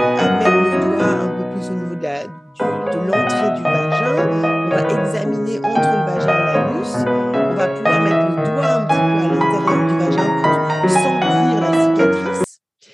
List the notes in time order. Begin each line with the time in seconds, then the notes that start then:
Already playing: B2 B3 D#4 F#4 B4 D#5 G#5
0.19 F#2 A#4 F#5
0.45 F#3 F#4 D#5
0.72 F#2 E4 C#5
0.99 B2 F#3 B3 D#4 B4
2.60 G#2 G#3 B4
2.86 C#5
3.13 B2 D#5
3.27 F#5
3.39 E5
3.65 D#3 D#5
3.92 D#5
4.06 B4
4.17 E3 G#3 C#5
4.44 D#5
4.71 D#3 C#5
4.85 B4
4.97 C#5
5.25 C#3
5.64 G#5
5.75 D#3 A#3 G5
6.16 D#2
6.28 D#5
6.54 G#2 B3 C#5
6.94 B2
7.07 B4
7.34 C#3 C#4 E5
7.59 C#5
7.85 E3 D#5
8.11 E5
8.37 D#3
8.63 E5
8.89 E3 C#4 G#5
9.29 C#3
9.41 B5
9.67 E3 C#4 C#6
10.06 C#3
10.18 A#5
10.44 D#3 D#4 B5
10.70 A#5
10.83 F#3
10.95 G#5
11.22 E3 C#4 F#5
11.61 E4
11.73 E5
11.99 F#2 C#4 A#4
12.26 B4
12.40 F#3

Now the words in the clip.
mettre nos doigts un peu plus au niveau de l'entrée du vagin. On va examiner entre le vagin et l'anus. On va pouvoir mettre le doigt un petit peu à l'intérieur du vagin pour sentir la cicatrice.